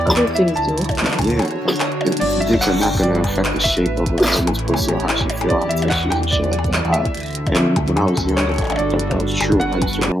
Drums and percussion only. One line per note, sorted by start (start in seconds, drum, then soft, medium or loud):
0.01 closed hi-hat soft
0.07 kick loud
0.07 closed hi-hat soft
0.16 clap loud
0.16 closed hi-hat medium
0.27 closed hi-hat soft
0.36 closed hi-hat medium
0.48 closed hi-hat medium
0.57 closed hi-hat medium
0.69 closed hi-hat soft
0.78 closed hi-hat medium
0.81 closed hi-hat medium
0.84 closed hi-hat medium
0.89 kick loud
0.89 closed hi-hat medium
0.89 percussion blips loud
0.91 closed hi-hat soft
0.95 clap loud
0.95 closed hi-hat soft
0.98 closed hi-hat medium
1.05 clap medium
1.10 clap medium
1.10 closed hi-hat soft
1.19 kick loud
1.19 closed hi-hat medium
1.19 percussion blips medium
1.22 closed hi-hat medium
1.24 closed hi-hat medium
1.27 closed hi-hat soft
1.30 closed hi-hat medium
1.39 closed hi-hat medium
1.39 percussion blips medium
1.42 closed hi-hat soft
1.45 closed hi-hat soft
1.48 closed hi-hat soft
1.76 closed hi-hat medium
1.80 clap loud
1.80 closed hi-hat medium
1.80 percussion blips medium
1.92 closed hi-hat soft
2.01 percussion blips medium
2.07 closed hi-hat medium
2.12 closed hi-hat medium
2.17 closed hi-hat medium
2.21 closed hi-hat medium
2.21 crash medium
2.33 closed hi-hat soft
2.42 closed hi-hat loud
2.53 kick loud
2.53 percussion blips medium
2.63 clap loud
2.63 closed hi-hat medium
2.74 closed hi-hat soft
2.83 closed hi-hat medium
2.83 percussion blips medium
2.95 kick loud
3.04 closed hi-hat medium
3.15 closed hi-hat soft
3.24 kick loud
3.24 closed hi-hat loud
3.24 percussion blips medium
3.36 closed hi-hat medium
3.45 clap loud
3.45 closed hi-hat medium
3.56 closed hi-hat soft
3.65 kick loud
3.65 closed hi-hat loud
3.77 closed hi-hat medium
3.86 closed hi-hat medium
3.97 closed hi-hat soft
4.06 kick loud
4.06 closed hi-hat loud
4.18 closed hi-hat medium
4.18 percussion blips medium
4.20 closed hi-hat soft
4.24 clap loud
4.24 closed hi-hat soft
4.24 percussion blips medium
4.27 closed hi-hat medium
4.31 closed hi-hat soft
4.31 percussion blips medium
4.34 closed hi-hat soft
4.38 kick loud
4.38 closed hi-hat soft
4.47 closed hi-hat loud
4.47 percussion blips medium
4.59 closed hi-hat medium
4.68 closed hi-hat medium
4.74 percussion blips medium
4.79 kick loud
4.79 closed hi-hat soft
4.88 closed hi-hat loud
4.88 percussion blips medium
5.00 closed hi-hat medium
5.09 clap loud
5.09 closed hi-hat medium
5.09 percussion blips medium
5.21 kick loud
5.21 closed hi-hat soft
5.21 percussion blips soft
5.30 closed hi-hat loud
5.30 percussion blips medium
5.41 closed hi-hat medium
5.41 percussion blips medium
5.50 kick loud
5.50 closed hi-hat medium
5.62 closed hi-hat soft
5.71 closed hi-hat loud
5.82 closed hi-hat medium
5.82 percussion blips medium
5.88 kick loud
5.88 clap loud
5.88 closed hi-hat medium
5.88 percussion blips medium
5.95 percussion blips medium
6.03 closed hi-hat soft
6.12 closed hi-hat medium
6.12 percussion blips medium
6.23 closed hi-hat medium
6.32 kick loud
6.32 closed hi-hat medium
6.44 closed hi-hat soft
6.53 closed hi-hat loud
6.59 percussion blips medium
6.64 kick loud
6.64 closed hi-hat medium
6.73 clap loud
6.73 closed hi-hat medium
6.85 closed hi-hat soft
6.94 closed hi-hat loud
7.05 kick loud
7.05 closed hi-hat medium
7.15 closed hi-hat soft
7.17 closed hi-hat soft
7.20 closed hi-hat soft
7.23 closed hi-hat soft
7.26 closed hi-hat soft
7.28 closed hi-hat soft
7.31 closed hi-hat soft
7.33 closed hi-hat soft
7.35 closed hi-hat medium
7.47 kick loud
7.47 closed hi-hat medium
7.47 percussion blips medium
7.56 clap loud
7.56 closed hi-hat medium
7.76 kick loud
7.76 closed hi-hat medium
7.76 percussion blips medium
7.88 closed hi-hat medium
7.97 closed hi-hat medium
7.97 percussion blips medium
8.08 closed hi-hat soft
8.17 kick loud
8.17 closed hi-hat medium
8.17 percussion blips medium
8.29 closed hi-hat medium
8.38 clap loud
8.38 closed hi-hat medium
8.38 percussion blips medium
8.49 closed hi-hat soft
8.49 percussion blips soft
8.52 closed hi-hat soft
8.52 percussion blips soft
8.54 closed hi-hat soft
8.54 percussion blips soft
8.56 kick loud
8.56 closed hi-hat soft
8.56 percussion blips soft
8.58 closed hi-hat medium
8.58 percussion blips soft
8.61 closed hi-hat soft
8.61 percussion blips soft
8.64 closed hi-hat soft
8.64 percussion blips medium
8.64 percussion blips soft
8.67 closed hi-hat soft
8.67 percussion blips soft
8.70 closed hi-hat medium
8.70 percussion blips medium
8.72 percussion blips medium
8.76 closed hi-hat medium
8.76 percussion blips medium
8.90 closed hi-hat soft
8.99 closed hi-hat medium
9.11 kick loud
9.11 closed hi-hat medium
9.11 percussion blips medium
9.20 closed hi-hat medium
9.32 closed hi-hat soft
9.41 closed hi-hat medium
9.41 percussion blips medium
9.52 kick loud
9.52 closed hi-hat soft
9.61 closed hi-hat soft
9.73 closed hi-hat soft
9.82 kick loud
9.82 closed hi-hat medium
9.82 percussion blips medium
9.93 closed hi-hat soft
10.02 clap loud
10.02 closed hi-hat medium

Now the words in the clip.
Other things do. yeah, like uh, dicks are not gonna affect the shape of a woman's pussy or how she feel, how tight she is, and shit like that. I, and when I was younger, I thought that was true, and I used to run